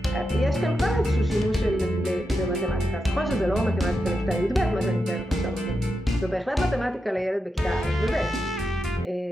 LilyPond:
<<
  \new Staff \with { instrumentName = "Muted trumpet" } { \time 6/8 \key bes \lydian \tempo 4. = 80 r2. | r2. | r2. | r2. |
r2. | \key f \mixolydian ees'8 f'8 a'4 g'8 f'8 | }
  \new Staff \with { instrumentName = "Clean electric guitar" } { \time 6/8 \key bes \lydian <f c' d' a'>8 <c' d' a'>8 <f c' d' a'>8 <f c' d' a'>8 <f c' d' a'>8 <c' d' a'>8 | <g c' e' a'>8 <c' e' a'>8 <g c' e' a'>8 <g c' e' a'>8 <g c' e' a'>8 <c' e' a'>8 | <g c' e' a'>8 <c' e' a'>8 <g c' e' a'>8 <g c' e' a'>8 <g c' e' a'>8 <c' e' a'>8 | <f c' d' a'>8 <c' d' a'>8 <f c' d' a'>8 <f c' d' a'>8 <f c' d' a'>8 <c' d' a'>8 |
<bes d' f'>8 r8 <bes d' f'>8 r4. | \key f \mixolydian r2. | }
  \new Staff \with { instrumentName = "Tine electric piano" } { \time 6/8 \key bes \lydian <g c' f' c''>4~ <g c' f' c''>16 r16 <g c' f' bes'>4~ <g c' f' bes'>16 r16 | <g c' f' a'>4~ <g c' f' a'>16 r16 <g c' f' g'>4~ <g c' f' g'>16 r16 | <g c' f' g'>4~ <g c' f' g'>16 r16 <g c' f' a'>4~ <g c' f' a'>16 r16 | <g c' f' a'>4~ <g c' f' a'>16 r16 <g c' f' bes'>4~ <g c' f' bes'>16 r16 |
<bes d' f'>8 r8 <bes d' f'>8 r4. | \key f \mixolydian <g c' f' a'>4~ <g c' f' a'>16 r16 <g c' f' g'>4~ <g c' f' g'>16 r16 | }
  \new Staff \with { instrumentName = "Fingered electric bass" } { \clef bass \time 6/8 \key bes \lydian r8 d,8 bes,8 bes,,16 d,16 d,8 bes,,16 r16 | f,,16 r16 f,8 r8 c,16 r8 f,,8 r16 | r8 a,,8 f,8 f,,16 a,,16 a,,8 a,,16 r16 | bes,,16 r16 bes,8 r8 f,16 r8 bes,,8 r16 |
bes,,16 r8. bes,,16 r4. r16 | \key f \mixolydian f,,8 d,8 r16 a,,8 r16 f,,8 f,,16 f,16 | }
  \new DrumStaff \with { instrumentName = "Drums" } \drummode { \time 6/8 <hh bd>8 hh8 hh8 <hh bd sn>8 hh8 sn16 tomfh16 | <hh bd>8 hh8 hh8 <hh bd sn>8 hh8 hh8 | <hh bd>8 hh8 hh8 <hh bd sn>8 hh8 hh8 | <hh bd>8 hh8 hh8 <hh bd sn>8 hh8 hh8 |
<bd sn>4 <bd sn>8 r4. | <cymc bd>8 hh8 <hh bd>8 <hh sn>8 hh8 hh8 | }
>>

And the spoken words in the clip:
יש כאן כבר איזשהו שימוש של, במתמטיקה, אז נכון שזה לא מתמטיקה לכיתה י"ב מה שאני מתארת עכשיו, אבל זו בהחלט מתמטיקה לילד בכיתה א' וב'.